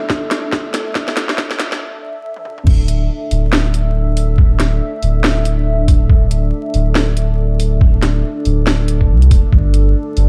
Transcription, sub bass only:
2.67 D1
3.31 D1
4.38 D1
5.02 D1
6.10 D1
6.74 D1
7.81 D1
8.45 D1
9.10 C2
9.31 E1
9.52 G1
10.17 G1

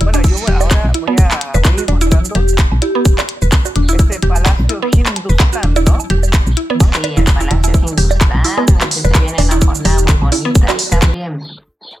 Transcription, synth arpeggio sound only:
0.01 E4
0.14 D4
0.24 E4
0.48 G4
0.94 E4
1.08 B3
1.54 B4
1.78 F#4
1.88 D4
2.01 E4
2.12 E4
2.35 G4
2.82 E4
2.95 B3
3.42 B4
3.65 F#4
3.76 D4
3.89 E4
3.99 E4
4.22 G4
4.69 E4
4.82 B3
5.29 B4
5.53 F#4
5.63 D4
5.76 E4
5.87 E4
6.10 G4
6.57 E4
6.70 B3
7.04 B4
7.17 E4
7.40 E4
7.51 E4
7.64 E4
7.74 E4
7.98 G4
8.44 E4
8.58 B3
8.81 F#4
9.04 B4
9.38 D4
9.51 E4
9.62 E4
9.85 G4
10.32 E4
10.45 B3
10.68 F#4
10.92 B4

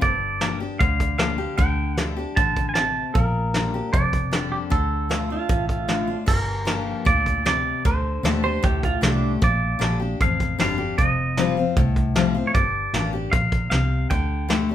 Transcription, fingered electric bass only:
0.02 G1
0.81 D2
1.59 D2
2.37 A1
3.15 A#1
3.93 F1
4.72 D2
5.49 A1
6.28 G1
7.06 D2
7.85 D2
8.23 D#2
8.63 D2
9.02 C2
9.42 A#1
9.80 A#1
10.20 A1
10.60 G1
10.99 F1
11.76 C2
12.54 G1
12.93 A1
13.33 A#1
13.71 C2
14.10 D2

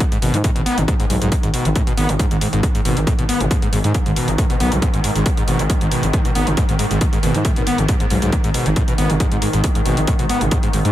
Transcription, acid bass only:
0.00 G#2
0.12 G#2
0.22 B2
0.34 G#3
0.44 A2
0.56 B2
0.66 B3
0.78 G#2
0.88 G#2
0.99 G#2
1.10 G#2
1.21 G#2
1.32 G#2
1.43 G#2
1.54 B2
1.65 G#3
1.76 A2
1.87 B2
1.97 B3
2.09 G#2
2.19 G#2
2.31 G#2
2.41 G#2
2.53 G#2
2.63 G#2
2.75 G#2
2.85 B2
2.97 G#3
3.07 A2
3.19 B2
3.29 B3
3.40 G#2
3.51 G#2
3.62 G#2
3.73 G#2
3.84 G#2
3.95 G#2
4.06 G#2
4.17 B2
4.28 G#3
4.38 A2
4.50 B2
4.60 B3
4.72 G#2
4.82 G#2
4.94 G#2
5.04 G#2
5.16 G#2
5.26 G#2
5.37 G#2
5.48 B2
5.59 G#3
5.70 G#2
5.81 G#2
5.92 B2
6.03 G#3
6.14 A2
6.25 B2
6.35 B3
6.47 G#2
6.57 G#2
6.69 G#2
6.79 G#2
6.91 G#2
7.01 G#2
7.13 G#2
7.23 B2
7.35 G#3
7.45 A2
7.57 B2
7.67 B3
7.79 G#2
7.89 G#2
8.00 G#2
8.11 G#2
8.22 G#2
8.33 G#2
8.44 G#2
8.55 B2
8.66 G#3
8.76 A2
8.88 B2
8.98 B3
9.10 G#2
9.20 G#2
9.32 G#2
9.42 G#2
9.54 G#2
9.64 G#2
9.76 G#2
9.86 B2
9.97 G#3
10.08 A2
10.19 B2
10.30 B3
10.41 G#2
10.52 G#2
10.63 G#2
10.73 G#2
10.85 G#2

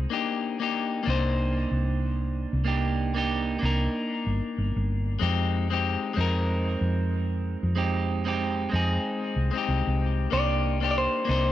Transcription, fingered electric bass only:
1.07 C2
1.71 C2
2.53 C2
3.63 C2
4.26 G1
4.58 G1
4.76 G1
5.22 F2
6.17 F2
6.81 F2
7.63 F2
8.73 F2
9.36 C2
9.68 C2
9.87 C2
10.32 C2
11.29 C2

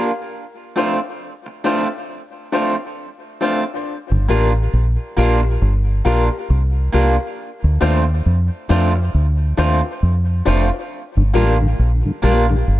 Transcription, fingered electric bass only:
4.11 G1
4.29 A1
4.73 A#1
5.18 A#1
5.62 G1
6.06 A#1
6.50 C2
6.94 C2
7.64 D2
7.82 D#2
8.26 F2
8.70 F2
9.14 D2
9.58 D#2
10.03 F2
10.47 F1
11.17 G1
11.35 A1
11.79 A#1
12.24 A#1
12.68 G1

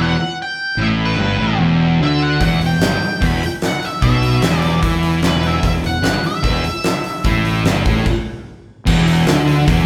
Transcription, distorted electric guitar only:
Already playing: E2
0.78 A2
1.17 G2
1.37 A2
1.59 E2
1.99 D3
2.40 E2
2.61 E2
2.82 G2
3.01 muted distorted electric guitar stroke
3.21 E2
4.02 B2
4.42 E2
4.81 E3
5.22 E2
5.62 E2
5.83 E2
6.03 G2
6.23 muted distorted electric guitar stroke
6.42 E2
7.24 A2
7.65 G2
7.85 A2
8.86 E2
9.26 D3
9.66 E2

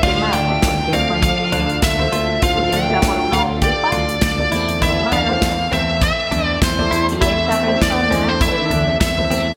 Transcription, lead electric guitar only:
0.03 F5
0.33 G5
0.93 F5
1.23 F5
1.84 E5
2.43 F5
2.73 G5
3.33 F5
3.64 D5
4.23 D5
4.83 E5
5.13 F5
5.73 E5
6.04 E5
6.46 D5
6.64 C5
7.22 E5
7.82 D5
8.29 C5
8.41 E5
9.01 E5

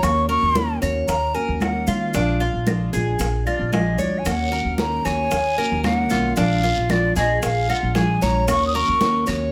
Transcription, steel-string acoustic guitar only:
0.02 D#3 A#3 C#4 F#4
0.28 A#3 C#4 F#4
0.55 D#3 A#3 C#4 F#4
0.81 A#3 C#4 F#4
1.08 muted steel-string acoustic guitar stroke
1.35 A#3 C#4 F#4
1.61 D#3 A#3 C#4 F#4
2.14 F3 G#3 D4 F4
2.40 G#3 D4 F4
2.66 F3 G#3 D4 F4
2.92 G#3 D4 F4
3.19 muted steel-string acoustic guitar stroke
3.46 G#3 D4 F4
3.73 F3 G#3 D4 F4
4.25 D#3 A#3 C#4 F#4
4.51 A#3 C#4 F#4
4.78 D#3 A#3 C#4 F#4
5.05 A#3 C#4 F#4
5.32 muted steel-string acoustic guitar stroke
5.58 A#3 C#4 F#4
5.83 D#3 A#3 C#4 F#4
6.36 F3 G#3 D4 F4
6.63 G#3 D4 F4
6.89 F3 G#3 D4 F4
7.16 G#3 D4 F4
7.42 muted steel-string acoustic guitar stroke
7.68 G#3 D4 F4
7.94 F3 G#3 D4 F4
8.47 D#3 A#3 C#4 F#4
8.74 A#3 C#4 F#4
9.00 D#3 A#3 C#4 F#4
9.27 A#3 C#4 F#4

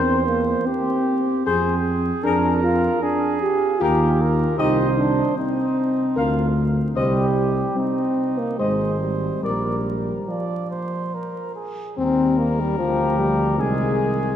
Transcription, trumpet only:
Already playing: C5
1.46 C5
2.25 A#4
3.82 A#4
4.58 D#5
6.18 F5
6.96 D#5
8.60 D#5
9.44 D5
11.97 A#4
13.60 G#4

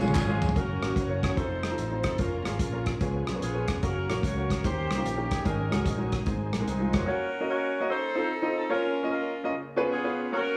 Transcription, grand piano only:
0.01 G#3 C#4 F4 G#4
0.28 G#3 C#4 F4 G#4
0.55 A#3 C#4 F#4 A#4
0.82 A#3 C#4 F#4 A#4
1.09 A#3 C#4 F#4 C#5
1.36 C4 D#4 F4 A4
1.70 C4 D#4 F4 A4
1.91 C4 D#4 F4 C5
2.19 A#3 C#4 F4 A#4
2.45 A#3 C#4 F4 G#4
2.72 A#3 C#4 F4 A#4
3.01 C#3 B3 C#4 F4 G#4
3.35 B3 C#4 F4 A#4
3.54 B3 C#4 F4 G#4
3.83 A#3 C#4 F#4 A#4
4.10 A#3 C#4 F#4 A#4
4.37 A#3 C#4 F#4 A#4
4.64 D#3 A#3 C#4 D#4 G4
4.97 A#3 C#4 D#4 F4
5.17 A#3 C#4 D#4 G4
5.44 G#2 G#3 C#4 D#4 G#4
5.71 G#3 C#4 D#4 F#4
5.98 G#3 C#4 D#4 F#4
6.26 G#2 G#3 C4 D#4 G#4
6.60 G#3 C4 D#4 A#4
6.80 G#3 C4 D#4 F4
7.06 A#3 C#4 F#4 A#4 C#5
7.40 A#3 C#4 F#4 A#4 D#5
7.80 A#3 C#4 F#4 A#4 D#5
8.15 C4 D#4 F4 A4 C5
8.42 C4 D#4 F4 A4 D#5
8.69 A#3 C#4 F4 A#4 C#5
9.03 A#3 C#4 F4 A#4 D#5
9.44 A#3 C#4 F4 A#4 D#5
9.51 C#3
9.76 B3 C#4 F4 G#4 B4
10.04 B3 C#4 F4 G#4 B4
10.32 A#3 C#4 F#4 A#4 C#5

